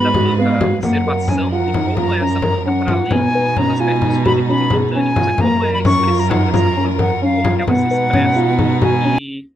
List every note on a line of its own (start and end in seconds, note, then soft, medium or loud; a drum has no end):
0.00 0.80 G#2 medium
0.00 0.82 G#3 medium
0.00 0.81 F#4 medium
0.00 0.82 B4 medium
0.00 0.38 B5 medium
0.14 0.28 F#4 medium
0.14 frame drum medium
0.38 0.50 B3 medium
0.38 0.80 F5 medium
0.61 0.73 F#4 medium
0.61 frame drum medium
0.82 3.11 F#2 medium
0.82 3.09 F3 medium
0.82 3.09 F#3 medium
0.82 0.95 A#3 medium
0.82 3.09 A#4 medium
0.82 1.31 F#5 medium
0.82 frame drum medium
1.05 1.18 A#4 medium
1.05 frame drum soft
1.28 1.42 C#4 medium
1.28 1.51 G#5 medium
1.28 frame drum medium
1.52 1.64 F4 medium
1.52 1.94 F#5 medium
1.74 1.87 D#4 medium
1.74 frame drum medium
1.97 2.09 F4 medium
1.97 2.19 A#5 medium
1.97 frame drum medium
2.20 2.32 C#4 medium
2.20 2.63 A#5 medium
2.20 frame drum soft
2.42 2.55 A#4 medium
2.42 frame drum medium
2.66 2.77 C#4 medium
2.66 3.14 F#5 medium
2.88 3.01 F4 medium
2.88 frame drum medium
3.09 5.40 B2 medium
3.09 5.36 G#3 medium
3.09 5.36 B3 medium
3.09 3.24 B3 medium
3.09 5.36 D#4 medium
3.09 3.59 G#5 medium
3.09 frame drum medium
3.34 3.47 B4 medium
3.34 frame drum soft
3.56 3.69 C#4 medium
3.56 3.82 A#5 medium
3.56 frame drum medium
3.80 3.92 F4 medium
3.80 4.25 G#5 medium
4.02 4.15 D#4 medium
4.02 frame drum medium
4.26 4.37 F#4 medium
4.26 4.32 B5 loud
4.26 frame drum medium
4.49 4.60 C#4 medium
4.49 4.75 B5 medium
4.70 4.84 G#4 medium
4.70 frame drum medium
4.95 5.07 C#4 medium
4.95 5.42 G#5 medium
5.16 5.29 F4 medium
5.16 frame drum medium
5.38 7.69 F#2 medium
5.38 7.65 F#3 medium
5.38 5.52 A#3 medium
5.38 7.65 F4 medium
5.38 7.65 A#4 medium
5.38 5.73 A#5 loud
5.38 frame drum medium
5.62 5.74 A#4 medium
5.62 frame drum soft
5.74 5.79 B5 medium
5.85 5.97 C#4 medium
5.85 6.21 C#6 loud
5.85 frame drum medium
6.07 6.19 F4 medium
6.20 6.31 A#5 medium
6.30 6.42 D#4 medium
6.30 6.52 F#5 medium
6.30 frame drum medium
6.53 6.65 F4 medium
6.53 6.85 A#5 loud
6.53 frame drum medium
6.76 6.88 C#4 medium
6.76 frame drum soft
6.98 7.10 A#4 medium
6.98 7.21 F#5 medium
6.98 frame drum medium
7.22 7.33 C#4 medium
7.22 7.55 F5 medium
7.45 7.57 F4 medium
7.45 frame drum medium
7.58 7.68 F5 medium
7.65 9.18 B2 medium
7.65 9.18 G#3 medium
7.65 9.18 B3 medium
7.65 7.79 B3 medium
7.65 9.18 D#4 medium
7.65 8.78 F#5 loud
7.65 frame drum medium
7.91 8.02 B4 medium
7.91 frame drum soft
8.13 8.25 C#4 medium
8.13 frame drum medium
8.36 8.48 F4 medium
8.59 8.71 D#4 medium
8.59 frame drum medium
8.82 8.93 F#4 medium
8.82 9.18 G#5 loud
8.82 frame drum medium
9.04 9.16 C#4 medium